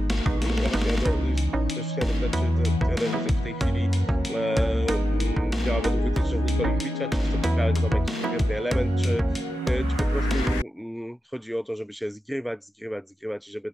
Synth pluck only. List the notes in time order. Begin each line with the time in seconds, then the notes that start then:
Already playing: G#3 B3 D#4
0.26 G#3 B3 D#4
0.74 G#3 B3 D#4
1.05 E3 C#4 D#4
1.53 E3 C#4 D#4
2.01 E3 C#4 D#4
2.33 F#3 B3 E4
2.81 F#3 B3 E4
3.13 F#3 B3 E4
3.61 F#3 A#3 C#4
4.09 F#3 A#3 C#4
4.56 F#3 A#3 C#4
4.88 G#3 B3 D#4
5.36 G#3 B3 D#4
5.84 G#3 B3 D#4
6.16 E3 C#4 D#4
6.64 E3 C#4 D#4
7.12 E3 C#4 D#4
7.43 F#3 B3 E4
7.91 F#3 B3 E4
8.23 F#3 B3 E4
8.71 F#3 A#3 C#4
9.19 F#3 A#3 C#4
9.67 F#3 A#3 C#4
9.99 G#3 B3 D#4
10.47 G#3 B3 D#4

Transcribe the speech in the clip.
Mhm. No właśnie, bo też chciałem dopytać, czy trener Rusek w tej chwili e, mm, działa według wytycznych Nikoli Gbicza, czy chce poprawiać wam jakiś konkretny element, czy, e, czy po prostu mm, chodzi o to, żeby się zgrywać, zgrywać, zgrywać i żeby